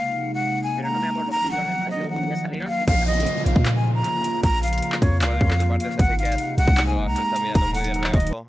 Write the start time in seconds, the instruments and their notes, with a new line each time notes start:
Already playing: analog synth pad C3 G#3 A#3 D#4, flute F5
0.34 flute F#5
0.63 flute G#5
0.83 flute A#5
1.31 analog synth pad D#3 F3 F#3, flute A#5
1.51 flute F#5
1.91 flute D#5
2.10 flute F#5
2.68 flute F5
2.88 808-style bass A#1, analog synth pad C#3 F3 A#3 F4, flute F5, kick, closed hi-hat, crash, downlifter
3.07 flute D#5, closed hi-hat
3.14 closed hi-hat
3.20 closed hi-hat
3.26 closed hi-hat
3.46 808-style bass A#1, flute F5, closed hi-hat
3.56 808-style bass A#2, kick
3.65 clap, closed hi-hat
3.75 flute G#5
3.95 flute A#5
4.04 closed hi-hat
4.24 closed hi-hat
4.43 808-style bass A#1, flute A#5, kick, closed hi-hat
4.63 flute F5, closed hi-hat, open hi-hat
4.68 closed hi-hat
4.73 closed hi-hat
4.78 closed hi-hat
4.82 closed hi-hat
4.92 clap
5.01 808-style bass F2, flute C#5, kick, closed hi-hat
5.21 808-style bass C#2, flute F5, clap, closed hi-hat
5.41 808-style bass F2, kick
5.51 clap
5.60 closed hi-hat
5.80 flute F5, closed hi-hat
5.99 808-style bass G#1, analog synth pad C3 G#3 D#4, flute F#5, kick, closed hi-hat
6.19 flute F5, closed hi-hat
6.25 closed hi-hat
6.32 closed hi-hat
6.38 closed hi-hat
6.57 808-style bass C2, flute F#5, closed hi-hat
6.67 808-style bass C2, kick
6.77 clap, closed hi-hat
6.87 flute G#5
6.97 808-style bass F#1
7.06 808-style bass C2, flute A#5
7.16 closed hi-hat
7.36 closed hi-hat
7.55 808-style bass D#1, analog synth pad D#3 F#3 A#3 D#4, flute A#5, kick, closed hi-hat
7.75 flute F#5, closed hi-hat, open hi-hat
7.84 closed hi-hat
7.94 closed hi-hat
8.04 clap
8.14 808-style bass D#1, flute D#5, kick, closed hi-hat
8.20 closed hi-hat
8.27 closed hi-hat